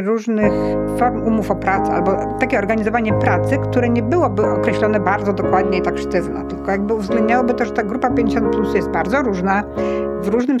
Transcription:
0.41 G#1 G#2 G#3 D#4 C5
1.75 G#3 D#4 G4
3.08 G#1 G#2 G#3 D#4 C5
4.42 G#3 D#4 C5
5.42 C#2 C#3 G#3 E4 C#5
5.49 F4
7.08 G#3 F4 C#5
8.10 C#2 C#3
8.42 G#3 F4 A#4
9.76 G#3 F4 C#5

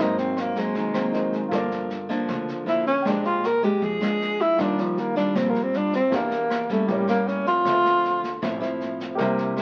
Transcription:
Already playing: D#4
0.00 G#1 G#2 F#3 A#3 C4 D#4 F#4 A#4 C5
0.18 C4, snare
0.37 A#3, cross-stick, snare
0.56 F#3 G#3 A#3 C4, kick, snare
0.75 D#2 D#3, kick, snare
0.94 F#3 A#3 C4, cross-stick, snare
1.12 D#4 F#4 A#4 C5, snare
1.32 kick, snare
1.49 G1 G2 F3 A#3 D4 F4 A4, kick, cross-stick, snare
1.53 A#4 D5
1.71 snare
1.90 snare
2.09 F3 A#3 D4, kick, snare
2.28 D2 D3, kick, cross-stick, snare
2.48 snare
2.66 F3 A#3 D4 E4, snare
2.86 C#4, kick, snare
3.02 A#1 A#2 G#3 D4 G4 C5 G5, kick, cross-stick, snare
3.08 D4 D5
3.24 F4, snare
3.44 A#4, cross-stick, snare
3.63 G#3 D4 G4, kick, snare
3.82 F2 F3 G#4, kick, snare
4.01 G#3 D4, cross-stick, snare
4.21 snare
4.40 E4, kick, snare
4.56 D#2 D#3 G3 D4 F4 G4, kick, cross-stick, snare
4.60 D4 A#4 D5
4.78 F3, snare
4.97 A#3, snare
5.16 G3 D4 F4, kick, snare
5.35 A#1 A#2 C4, kick, cross-stick, snare
5.49 A#3
5.55 snare
5.63 C4
5.73 G3 D4 F4, snare
5.93 C4, kick, snare
6.10 E2 E3 A#3 D4 E4 G4 A#4, kick, cross-stick, snare
6.15 A#3 D5
6.31 snare
6.50 cross-stick, snare
6.69 G3 A3 A#3 C#4, kick, snare
6.86 A1 A2 E4 G4, kick, snare
6.90 G3 A#4 C#5
7.08 G3 A#3 C#4, cross-stick, snare
7.27 C#4, snare
7.46 F3 C4 F4, kick, snare
7.65 D2 D3 A4 C5 E5, kick, cross-stick, snare
7.85 snare
8.04 snare
8.23 kick, snare
8.42 A1 A2 F3 C4 E4, kick, cross-stick, snare
8.60 F3 C4 E4, snare
8.80 snare
9.00 kick, snare
9.15 C2 C3 G3 G4 A#4, kick, cross-stick, snare
9.19 A#3 E4 C5 E5
9.38 snare
9.57 G3 A#3 E4, cross-stick, snare

